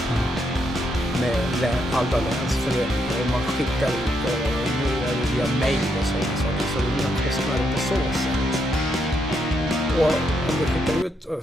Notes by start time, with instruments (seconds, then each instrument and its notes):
Already playing: overdriven electric guitar F2 C3 F3
0.15 picked electric bass F1, overdriven electric guitar F2 C3 F3, kick, open hi-hat
0.35 picked electric bass F1, overdriven electric guitar F2 C3 F3, snare
0.54 picked electric bass F1, overdriven electric guitar F2 C3 F3, kick, open hi-hat
0.74 picked electric bass F1, overdriven electric guitar F2 C3 F3, snare
0.94 picked electric bass F1, overdriven electric guitar F2 C3 F3, kick, open hi-hat
1.14 picked electric bass F1, overdriven electric guitar F2 C3 F3, snare
1.33 picked electric bass F1, overdriven electric guitar F2 C3 F3, kick, open hi-hat
1.52 picked electric bass F1, overdriven electric guitar F2 C3 F3, snare
1.72 picked electric bass F1, overdriven electric guitar F2 C3 F3, kick, open hi-hat
1.92 overdriven electric guitar F2 C3 F3, snare
2.11 picked electric bass F1, overdriven electric guitar F2 C3 F3, kick, open hi-hat
2.30 picked electric bass D2, overdriven electric guitar F2 C3 F3, snare
2.51 picked electric bass C2, overdriven electric guitar C3 G3 C4, kick, open hi-hat
2.70 picked electric bass C2, overdriven electric guitar C3 G3 C4, snare
2.90 picked electric bass C2, overdriven electric guitar C3 G3 C4, kick, open hi-hat
3.08 picked electric bass C2, overdriven electric guitar C3 G3 C4, snare
3.28 picked electric bass C2, overdriven electric guitar C3 G3 C4, kick, open hi-hat
3.48 picked electric bass C2, overdriven electric guitar C3 G3 C4, snare
3.66 picked electric bass C2, overdriven electric guitar C3 G3 C4, kick, open hi-hat
3.87 picked electric bass C2, overdriven electric guitar C3 G3 C4, snare
4.06 picked electric bass D2, overdriven electric guitar D3 A3 D4, kick, open hi-hat
4.26 picked electric bass D2, overdriven electric guitar D3 A3 D4, snare
4.45 picked electric bass D2, overdriven electric guitar D3 A3 D4, kick, open hi-hat
4.65 picked electric bass D2, overdriven electric guitar D3 A3 D4, snare
4.84 picked electric bass D2, overdriven electric guitar D3 A3 D4, kick, snare
5.03 overdriven electric guitar D3 A3 D4, snare
5.23 picked electric bass D2, overdriven electric guitar D3 A3 D4, kick, snare
5.42 picked electric bass D2, overdriven electric guitar D3 A3 D4, snare
5.60 picked electric bass G1, overdriven electric guitar G2 D3 G3, kick, crash
5.81 picked electric bass G1, snare
6.02 picked electric bass G1, kick, ride
6.17 picked electric bass D2, overdriven electric guitar G2 D3 G3
6.22 snare
6.40 picked electric bass G1, kick, ride
6.58 picked electric bass G1, overdriven electric guitar G2 D3 G3, snare
6.78 picked electric bass G1, overdriven electric guitar G2 D3 G3, kick, ride
6.98 picked electric bass G1, snare
7.16 picked electric bass C2, overdriven electric guitar C3 G3 C4, kick, ride
7.37 picked electric bass C2, snare
7.57 picked electric bass C2, kick, ride
7.74 picked electric bass C2, overdriven electric guitar C3 G3 C4, snare
7.96 picked electric bass G1, kick, ride
8.13 picked electric bass C2, overdriven electric guitar C3 G3 C4, snare
8.33 picked electric bass C2, overdriven electric guitar C3 G3 C4, kick, ride
8.53 picked electric bass C2, snare
8.72 picked electric bass D#2, overdriven electric guitar D#3 A#3 D#4, kick, crash
8.92 picked electric bass D#2, snare
9.12 picked electric bass D#2, kick, ride
9.29 picked electric bass A#2, overdriven electric guitar D#3 A#3 D#4, snare
9.51 picked electric bass D#2, kick, ride
9.67 picked electric bass D#2, overdriven electric guitar D#3 A#3 D#4, snare
9.88 picked electric bass E2, overdriven electric guitar D#3 A#3 D#4, kick, ride
10.08 picked electric bass F1, overdriven electric guitar F2 C3 F3, snare
10.28 picked electric bass F1, kick, ride
10.48 picked electric bass F1, snare
10.65 picked electric bass F1, overdriven electric guitar F2 C3 F3, kick, ride
10.86 picked electric bass F1, snare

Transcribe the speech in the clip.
Ja. Med alla länsföreningar och man skickar ut och nu är det via mail och sådana saker så det är inga kostnader på så sätt. Och om vi skickar ut,